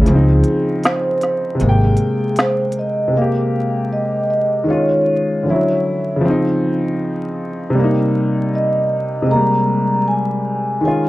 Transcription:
0.01 upright piano C#3
0.06 upright bass C#2, upright piano F3, vibraphone G#4, closed hi-hat
0.10 upright piano C4
0.15 upright piano D#4
0.44 closed hi-hat
0.84 vibraphone C5, finger snap, snare, closed hi-hat
1.21 snare, closed hi-hat
1.55 upright piano C3
1.60 upright bass G#1, upright piano G#3, vibraphone G#4, closed hi-hat
1.64 upright piano A#3
1.69 upright piano G5
1.97 closed hi-hat
2.36 finger snap, snare, closed hi-hat
2.41 vibraphone C5
2.72 closed hi-hat
2.79 vibraphone D#5
3.08 upright piano C3
3.12 upright piano G#3
3.17 upright piano A#3, vibraphone F5
3.22 upright piano G4
3.93 vibraphone D#5
4.30 vibraphone D#5
4.64 upright piano D#3 G#3, vibraphone D#5
4.68 upright piano C#4 F4, vibraphone C#5
5.43 upright piano D3 F3
5.48 upright piano F#3 C#4 E4
6.16 upright piano C#3
6.21 upright piano F3
6.25 upright piano C4
6.30 upright piano D#4
7.70 upright piano C3
7.75 upright piano G3
7.79 upright piano A#3
7.84 upright piano D#4
8.55 vibraphone D#5
9.22 upright piano C3
9.27 upright piano G#3
9.31 upright piano A#3, vibraphone A#5
9.36 upright piano G3
10.08 vibraphone G#5
10.81 upright piano D#3 G#3
10.85 upright piano C#4 F4, vibraphone G#5

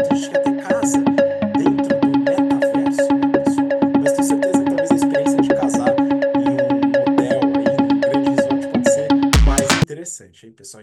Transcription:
0.11 fm bass G#1, synth arpeggio sound C#4
0.35 synth arpeggio sound C#5
0.46 synth arpeggio sound C#4
0.70 fm bass G#1, synth arpeggio sound C#5
0.83 synth arpeggio sound C#4
0.94 synth arpeggio sound C#4
1.07 fm bass G#1, synth arpeggio sound C#4
1.18 fm bass G#1, synth arpeggio sound C#5
1.42 synth arpeggio sound G#3
1.55 synth arpeggio sound C#4
1.66 fm bass C#2, synth arpeggio sound C#4
1.79 synth arpeggio sound C#4
1.90 fm bass G#1, synth arpeggio sound C#5
2.03 fm bass G#1, synth arpeggio sound C#4
2.14 synth arpeggio sound C#4
2.27 synth arpeggio sound C#5
2.38 synth arpeggio sound C#4
2.51 synth arpeggio sound C#4
2.62 synth arpeggio sound C#5
2.75 synth arpeggio sound C#4
2.86 synth arpeggio sound C#4
2.99 synth arpeggio sound C#5
3.10 synth arpeggio sound C#4
3.23 synth arpeggio sound C#4
3.34 fm bass C#2, synth arpeggio sound C#5
3.47 fm bass G#1, synth arpeggio sound C#4
3.58 synth arpeggio sound C#4
3.71 synth arpeggio sound C#5
3.82 fm bass G#1, synth arpeggio sound C#4
3.95 fm bass G#1, synth arpeggio sound C#4
4.06 synth arpeggio sound C#5
4.19 synth arpeggio sound C#4
4.30 synth arpeggio sound C#4
4.43 synth arpeggio sound C#5
4.54 fm bass G#1, synth arpeggio sound C#4
4.67 synth arpeggio sound C#4
4.78 synth arpeggio sound C#5
4.91 fm bass G#1, synth arpeggio sound C#4
5.02 synth arpeggio sound C#4
5.15 synth arpeggio sound C#5
5.26 synth arpeggio sound C#4
5.39 fm bass C#2, synth arpeggio sound C#4
5.50 fm bass C#2, synth arpeggio sound C#5
5.63 synth arpeggio sound C#4
5.74 fm bass G#1, synth arpeggio sound C#4
5.87 fm bass G#1, synth arpeggio sound C#5
5.98 synth arpeggio sound C#4
6.11 synth arpeggio sound C#4
6.22 synth arpeggio sound C#5
6.35 synth arpeggio sound C#4
6.46 synth arpeggio sound C#4
6.59 synth arpeggio sound C#5
6.70 synth arpeggio sound C#4
6.83 synth arpeggio sound C#4
6.94 synth arpeggio sound C#5
7.07 synth arpeggio sound C#4
7.18 fm bass C#2, synth arpeggio sound C#4
7.31 fm bass G#1, synth arpeggio sound C#5
7.42 synth arpeggio sound C#4
7.55 synth arpeggio sound C#4
7.66 fm bass G#1, synth arpeggio sound C#5
7.79 fm bass G#1, synth arpeggio sound C#4
7.90 synth arpeggio sound C#4
8.03 synth arpeggio sound C#5
8.14 synth arpeggio sound C#4
8.27 synth arpeggio sound C#4
8.38 fm bass G#1, synth arpeggio sound C#5
8.51 synth arpeggio sound C#4
8.75 fm bass G#1, synth arpeggio sound B3
8.86 fm bass G#1, synth arpeggio sound C#5
9.10 synth arpeggio sound C#4
9.23 synth arpeggio sound C#4
9.34 fm bass C#2, synth arpeggio sound C#4, kick, clap
9.47 synth arpeggio sound C#4
9.58 fm bass G#1, synth arpeggio sound C#5, closed hi-hat
9.70 fm bass G#1, synth arpeggio sound C#4, clap

